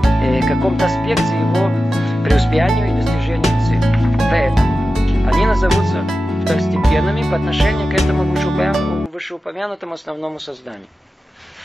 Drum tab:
HH |xxxxxx|xxxxxx|xxxxxx|xxxxxx|
SD |---o--|---o--|---o--|---o--|
BD |o-----|o-----|o-----|o-o---|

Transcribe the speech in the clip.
э, каком-то аспекте его преуспеянию и достижением цели. Поэтому они назовутся второстепенными по отношению к этому вышеупомянутому основному созданию.